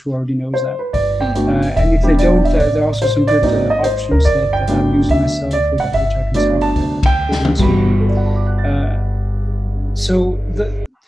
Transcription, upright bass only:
0.94 1.73 G1 medium
1.77 2.56 E1 medium
2.60 3.39 A1 medium
3.42 4.07 G#1 medium
4.12 4.25 D2 medium
4.26 5.05 G1 medium
5.09 5.74 D2 medium
5.78 5.91 G#1 medium
5.92 6.72 G1 medium
6.76 7.55 D2 medium
7.59 10.86 G1 medium

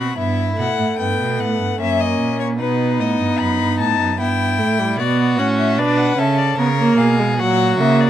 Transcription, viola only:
0.00 0.18 C4 medium
0.18 0.56 B3 medium
0.59 1.81 A3 medium
1.80 2.59 A#3 medium
2.60 4.16 B3 medium
4.20 4.60 B3 medium
4.59 4.80 A3 medium
4.78 5.00 G3 medium
4.99 5.40 B3 medium
5.38 5.80 C#4 medium
5.78 6.17 D4 medium
6.18 6.57 C#4 medium
6.59 6.67 B3 medium
6.79 7.21 A#3 medium
7.19 7.39 G#3 medium
7.40 7.81 F#3 medium
7.80 8.10 A#3 medium

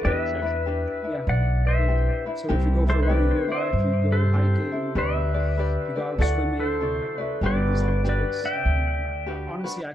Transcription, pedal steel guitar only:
0.05 1.24 B4 medium
0.05 1.29 E5 medium
1.29 1.64 D5 medium
1.29 1.66 F#5 medium
1.67 2.24 C5 medium
1.67 2.23 E5 medium
2.90 3.00 A4 medium
2.90 3.01 C5 medium
3.02 3.47 B4 medium
3.02 3.52 D5 medium
3.52 4.08 C5 medium
3.52 4.14 E5 medium
4.12 4.93 A4 medium
4.12 4.98 C5 medium
4.98 6.16 B4 medium
4.98 6.22 E5 medium
6.21 6.55 D5 medium
6.21 6.59 F#5 loud
6.60 7.40 A4 medium
6.60 7.19 C5 medium
7.19 7.46 B4 medium
7.46 8.01 B4 medium
7.46 8.07 D5 loud
8.09 8.42 B4 medium
8.09 8.45 D5 medium
8.45 9.25 E5 medium
8.45 9.25 G5 medium

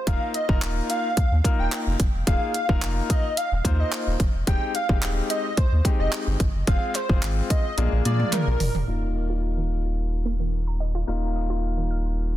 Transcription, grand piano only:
0.07 0.32 A#3 medium
0.07 0.32 D#4 medium
0.07 0.32 F4 medium
0.07 0.32 A#4 medium
0.49 1.06 A#3 medium
0.49 1.06 D#4 medium
0.49 1.06 F4 medium
0.49 1.06 A#4 medium
1.44 1.94 A#3 medium
1.44 1.94 D#4 medium
1.44 1.94 F4 medium
1.44 1.94 A#4 medium
2.27 2.52 A#3 medium
2.27 2.52 D#4 medium
2.27 2.52 F4 medium
2.27 2.52 G#4 medium
2.69 3.26 A#3 medium
2.69 3.26 D#4 medium
2.69 3.26 F4 medium
2.69 3.27 A#4 medium
3.65 4.14 A#3 medium
3.65 4.14 D#4 medium
3.65 4.14 F4 medium
3.65 4.14 C5 medium
4.47 4.72 G#3 medium
4.47 4.72 C4 medium
4.47 4.72 D#4 medium
4.47 4.72 G4 medium
4.89 5.46 G#3 medium
4.89 5.47 C4 medium
4.89 5.47 D#4 medium
4.89 5.47 G4 medium
5.85 6.34 G#3 medium
5.85 6.34 C4 medium
5.85 6.34 D#4 medium
5.85 6.34 G4 medium
6.67 6.92 G#3 medium
6.67 6.92 C4 medium
6.67 6.92 F4 medium
6.67 6.92 G#4 medium
7.09 7.67 G#3 medium
7.09 7.67 C4 medium
7.09 7.67 F4 medium
7.09 7.67 G#4 medium
7.77 8.00 A#3 medium
7.77 8.00 D4 medium
7.77 8.00 F4 medium
7.77 8.00 G#4 medium
8.05 8.55 A#3 medium
8.05 8.55 D4 medium
8.05 8.55 F4 medium
8.05 8.55 G#4 medium
8.87 11.04 A#3 medium
8.87 11.04 D#4 medium
8.87 11.04 F4 medium
11.07 12.37 A#3 medium
11.07 12.37 D#4 medium
11.07 12.37 F4 medium

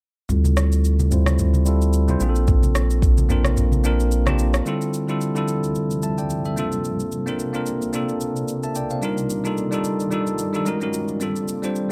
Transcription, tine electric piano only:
0.29 0.96 G3 medium
0.29 0.96 C4 medium
0.29 0.97 E4 medium
0.29 0.97 F4 medium
0.29 0.97 A4 medium
1.11 1.56 G3 medium
1.11 1.56 C4 medium
1.11 1.57 E4 medium
1.11 1.57 F4 medium
1.11 1.57 C5 medium
1.65 1.99 G3 medium
1.65 1.99 C4 medium
1.65 2.00 E4 medium
1.65 2.00 F4 medium
1.65 2.00 A4 medium
2.08 2.20 G3 medium
2.08 2.19 C4 medium
2.08 2.21 E4 medium
2.08 2.21 F4 medium
2.08 2.22 C5 medium
2.20 3.08 A#3 medium
2.20 3.08 C4 medium
2.20 3.09 D4 medium
2.20 3.09 F4 medium
2.20 2.29 G#4 medium
2.29 3.13 A4 medium
3.29 3.74 A#3 medium
3.29 3.74 C4 medium
3.29 3.75 D4 medium
3.29 3.75 F4 medium
3.29 3.75 A#4 medium
3.84 4.17 A#3 medium
3.84 4.18 C4 medium
3.84 4.18 D4 medium
3.84 4.18 F4 medium
3.84 4.19 A#4 medium
4.26 4.58 A#3 medium
4.26 4.59 C4 medium
4.26 4.59 D4 medium
4.26 4.59 F4 medium
4.26 4.60 G4 medium
4.65 4.99 D3 medium
4.65 4.99 G3 medium
4.65 5.00 C4 medium
4.65 5.00 E4 medium
4.65 5.00 F4 medium
4.65 5.01 A4 medium
5.08 5.29 D3 medium
5.08 5.30 G3 medium
5.08 5.30 C4 medium
5.08 5.30 E4 medium
5.08 5.30 F4 medium
5.08 5.31 A4 medium
5.35 5.67 D3 medium
5.35 5.68 G3 medium
5.35 5.68 C4 medium
5.35 5.68 E4 medium
5.35 5.68 F4 medium
5.35 5.69 A4 medium
6.03 6.17 E5 medium
6.03 6.17 A5 medium
6.18 6.44 D5 medium
6.18 6.44 G5 medium
6.46 6.58 A4 medium
6.46 6.71 E5 medium
6.56 7.11 A#3 medium
6.56 7.12 C4 medium
6.56 7.12 D4 medium
6.56 7.12 F4 medium
6.56 7.13 A4 medium
7.26 7.47 A#3 medium
7.26 7.48 C4 medium
7.26 7.48 D4 medium
7.26 7.49 F4 medium
7.26 7.49 A#4 medium
7.53 7.86 A#3 medium
7.53 7.86 C4 medium
7.53 7.86 D4 medium
7.53 7.87 F4 medium
7.53 7.87 A#4 medium
7.93 8.26 A#3 medium
7.93 8.27 C4 medium
7.93 8.27 D4 medium
7.93 8.27 F4 medium
7.93 8.28 A4 medium
8.64 8.75 E5 medium
8.64 8.75 A5 medium
8.76 8.90 D5 medium
8.76 8.90 G5 medium
8.91 9.17 C5 medium
8.91 9.16 F5 medium
9.02 9.35 G3 medium
9.02 9.36 D4 medium
9.02 9.36 D#4 medium
9.02 9.36 F4 medium
9.02 9.37 A#4 medium
9.44 9.65 G3 medium
9.44 9.66 D4 medium
9.44 9.66 D#4 medium
9.44 9.67 F4 medium
9.44 9.67 A4 medium
9.71 10.04 G3 medium
9.71 10.04 D4 medium
9.71 10.04 D#4 medium
9.71 10.05 F4 medium
9.71 10.05 A4 medium
10.11 10.44 G3 medium
10.11 10.45 D4 medium
10.11 10.45 D#4 medium
10.11 10.46 F4 medium
10.11 10.46 A4 medium
10.53 10.66 G3 medium
10.53 10.66 D4 medium
10.53 10.66 D#4 medium
10.53 10.67 F4 medium
10.53 10.67 A4 medium
10.65 10.78 G#3 medium
10.65 10.78 C#4 medium
10.65 10.78 D#4 medium
10.65 10.79 F#4 medium
10.65 10.79 A#4 loud
10.80 11.13 G#3 medium
10.80 11.13 C#4 medium
10.80 11.14 D#4 medium
10.80 11.14 F#4 medium
10.80 11.14 A#4 medium
11.20 11.54 G3 medium
11.20 11.54 C4 medium
11.20 11.54 D4 medium
11.20 11.55 F4 medium
11.20 11.55 A4 medium
11.62 11.84 G3 medium
11.62 11.84 C4 medium
11.62 11.84 D4 medium
11.62 11.85 F4 medium
11.62 11.85 C5 medium

